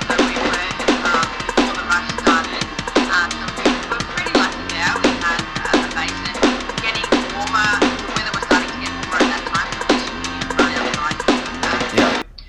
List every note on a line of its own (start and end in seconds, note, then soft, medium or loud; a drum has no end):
0.01 0.38 F1 loud
0.01 kick loud
0.01 closed hi-hat medium
0.01 ride medium
0.01 shaker soft
0.10 cross-stick soft
0.10 snare loud
0.10 ride medium
0.10 shaker medium
0.18 snare loud
0.18 closed hi-hat loud
0.18 ride medium
0.28 shaker medium
0.35 0.53 F2 loud
0.35 snare medium
0.35 closed hi-hat medium
0.35 ride medium
0.40 snare loud
0.40 ride medium
0.44 snare loud
0.44 snare soft
0.44 closed hi-hat soft
0.44 ride medium
0.53 0.72 C2 medium
0.53 cross-stick soft
0.53 closed hi-hat loud
0.53 ride medium
0.53 shaker medium
0.62 closed hi-hat soft
0.71 1.13 F1 medium
0.71 kick medium
0.71 closed hi-hat medium
0.71 ride medium
0.79 snare medium
0.79 shaker medium
0.88 snare loud
0.88 closed hi-hat loud
0.88 ride medium
0.88 shaker medium
0.96 snare medium
1.05 snare loud
1.05 closed hi-hat medium
1.05 ride medium
1.14 1.22 G#1 medium
1.14 cross-stick soft
1.14 snare loud
1.14 ride medium
1.14 shaker soft
1.23 1.38 D#1 loud
1.23 kick loud
1.23 closed hi-hat medium
1.23 ride medium
1.23 shaker medium
1.31 snare soft
1.40 1.76 D#1 loud
1.40 kick medium
1.40 closed hi-hat medium
1.40 ride medium
1.40 shaker soft
1.49 cross-stick soft
1.49 shaker medium
1.57 snare loud
1.57 closed hi-hat loud
1.57 ride medium
1.66 shaker medium
1.75 2.46 D#2 loud
1.75 closed hi-hat medium
1.75 ride medium
1.91 closed hi-hat loud
1.91 ride medium
1.91 shaker medium
2.09 kick loud
2.09 closed hi-hat medium
2.09 ride medium
2.18 cross-stick soft
2.18 shaker medium
2.26 snare loud
2.26 closed hi-hat medium
2.26 ride medium
2.26 shaker soft
2.44 2.52 A#1 loud
2.44 closed hi-hat medium
2.44 ride medium
2.53 snare medium
2.53 shaker soft
2.61 2.77 D#1 loud
2.61 kick loud
2.61 closed hi-hat medium
2.61 ride medium
2.61 shaker soft
2.79 3.15 D#1 loud
2.79 kick loud
2.79 closed hi-hat medium
2.79 ride medium
2.79 shaker soft
2.88 cross-stick soft
2.88 shaker medium
2.95 snare loud
2.95 closed hi-hat loud
2.95 ride loud
3.05 shaker soft
3.13 3.47 D#2 loud
3.13 closed hi-hat medium
3.13 ride medium
3.31 closed hi-hat loud
3.31 ride medium
3.31 shaker medium
3.48 3.99 A#1 medium
3.48 kick medium
3.48 closed hi-hat medium
3.48 ride medium
3.57 snare medium
3.57 shaker medium
3.65 snare loud
3.65 closed hi-hat medium
3.65 ride medium
3.65 shaker soft
3.74 snare medium
3.83 closed hi-hat medium
3.83 ride medium
3.92 cross-stick soft
3.92 ride soft
3.92 shaker soft
4.00 4.16 F#1 loud
4.00 kick loud
4.00 closed hi-hat medium
4.00 ride medium
4.00 shaker soft
4.09 snare soft
4.17 4.54 F#1 loud
4.17 kick medium
4.17 closed hi-hat medium
4.17 ride medium
4.17 shaker soft
4.26 cross-stick soft
4.26 shaker medium
4.35 snare loud
4.35 closed hi-hat loud
4.35 ride loud
4.44 shaker soft
4.52 5.23 F#2 loud
4.52 closed hi-hat medium
4.52 ride medium
4.69 closed hi-hat loud
4.69 ride medium
4.69 shaker medium
4.87 kick loud
4.87 closed hi-hat medium
4.87 ride medium
4.96 cross-stick soft
4.96 shaker medium
5.04 snare loud
5.04 closed hi-hat medium
5.04 ride medium
5.04 shaker soft
5.21 5.29 C#2 loud
5.21 closed hi-hat medium
5.21 ride medium
5.30 snare medium
5.30 shaker soft
5.39 5.55 F#1 loud
5.39 kick loud
5.39 closed hi-hat medium
5.39 ride medium
5.39 shaker soft
5.55 5.92 F#1 loud
5.55 kick loud
5.55 closed hi-hat medium
5.55 ride medium
5.55 shaker soft
5.65 cross-stick soft
5.65 shaker medium
5.74 snare loud
5.74 closed hi-hat medium
5.74 ride medium
5.82 shaker soft
5.91 6.24 F#2 loud
5.91 closed hi-hat medium
5.91 ride medium
5.91 shaker soft
6.08 closed hi-hat medium
6.08 ride medium
6.08 shaker medium
6.17 closed hi-hat soft
6.25 6.76 C#2 medium
6.25 kick medium
6.25 closed hi-hat medium
6.25 ride medium
6.35 snare medium
6.35 closed hi-hat soft
6.35 shaker medium
6.42 snare loud
6.42 closed hi-hat medium
6.42 ride medium
6.42 shaker soft
6.51 snare medium
6.60 closed hi-hat medium
6.60 ride medium
6.69 cross-stick soft
6.69 ride soft
6.69 shaker soft
6.77 6.93 F1 loud
6.77 kick loud
6.77 closed hi-hat medium
6.77 ride medium
6.77 shaker medium
6.86 snare soft
6.95 7.31 F1 loud
6.95 kick medium
6.95 closed hi-hat medium
6.95 ride medium
6.95 shaker soft
7.04 cross-stick soft
7.04 shaker medium
7.12 snare loud
7.12 closed hi-hat loud
7.12 ride loud
7.21 shaker medium
7.29 8.01 F2 loud
7.29 closed hi-hat medium
7.29 ride medium
7.47 closed hi-hat loud
7.47 ride loud
7.47 shaker medium
7.64 kick loud
7.64 closed hi-hat medium
7.64 ride medium
7.73 cross-stick soft
7.73 shaker medium
7.82 snare loud
7.82 closed hi-hat medium
7.82 ride medium
7.82 shaker medium
7.99 8.07 C2 loud
7.99 closed hi-hat medium
7.99 ride medium
8.08 snare medium
8.08 shaker soft
8.16 8.32 F1 loud
8.16 kick loud
8.16 closed hi-hat medium
8.16 ride medium
8.16 shaker medium
8.34 8.70 F1 loud
8.34 kick loud
8.34 closed hi-hat medium
8.34 ride medium
8.34 shaker soft
8.42 cross-stick soft
8.42 shaker medium
8.51 snare loud
8.51 closed hi-hat loud
8.51 ride loud
8.60 shaker medium
8.68 9.02 F2 loud
8.68 closed hi-hat medium
8.68 ride medium
8.86 closed hi-hat loud
8.86 ride medium
8.86 shaker medium
9.03 9.54 C2 medium
9.03 kick medium
9.03 closed hi-hat medium
9.03 ride medium
9.12 snare medium
9.12 shaker medium
9.20 snare loud
9.20 closed hi-hat medium
9.20 ride medium
9.20 shaker medium
9.29 snare medium
9.37 closed hi-hat medium
9.37 ride medium
9.46 cross-stick soft
9.46 ride soft
9.46 shaker soft
9.54 9.71 F1 loud
9.54 kick loud
9.54 closed hi-hat loud
9.54 ride medium
9.54 shaker medium
9.64 snare soft
9.72 10.09 F1 loud
9.72 kick medium
9.72 closed hi-hat medium
9.72 ride medium
9.72 shaker soft
9.81 cross-stick soft
9.81 shaker medium
9.89 snare loud
9.89 closed hi-hat loud
9.89 ride medium
9.98 shaker medium
10.07 10.78 F2 loud
10.07 closed hi-hat medium
10.07 ride medium
10.24 closed hi-hat loud
10.24 ride medium
10.24 shaker medium
10.41 kick loud
10.41 closed hi-hat medium
10.41 ride medium
10.50 cross-stick soft
10.50 shaker medium
10.59 snare loud
10.59 closed hi-hat loud
10.59 ride medium
10.59 shaker medium
10.76 10.84 C2 loud
10.76 snare medium
10.76 closed hi-hat medium
10.76 ride medium
10.81 snare medium
10.81 ride medium
10.85 snare loud
10.85 ride medium
10.85 shaker soft
10.94 11.09 F1 loud
10.94 kick loud
10.94 closed hi-hat loud
10.94 ride medium
10.94 shaker soft
11.11 11.47 F1 loud
11.11 kick loud
11.11 closed hi-hat medium
11.11 ride medium
11.11 shaker soft
11.20 cross-stick soft
11.20 shaker medium
11.28 snare loud
11.28 closed hi-hat loud
11.28 ride medium
11.37 shaker medium
11.46 11.79 F2 loud
11.46 closed hi-hat medium
11.46 ride medium
11.54 closed hi-hat soft
11.63 cross-stick soft
11.63 snare loud
11.63 closed hi-hat loud
11.63 ride medium
11.63 shaker medium
11.71 snare loud
11.71 closed hi-hat soft
11.71 ride medium
11.80 12.22 C2 medium
11.80 kick medium
11.80 snare loud
11.80 closed hi-hat medium
11.80 ride medium
11.89 shaker medium
11.97 snare loud
11.97 snare medium
11.97 closed hi-hat loud
11.97 ride medium
11.97 shaker medium
12.02 snare medium
12.02 ride medium
12.06 snare medium
12.06 ride medium
12.10 snare medium
12.10 ride medium
12.15 closed hi-hat medium
12.15 ride medium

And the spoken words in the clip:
So we were um, before the rush started. Uh, so we were pretty lucky there. We had a, a base and getting warmer. The weather was starting to get warmer at that time, so at least you can you know run outside and things like that. Yeah. So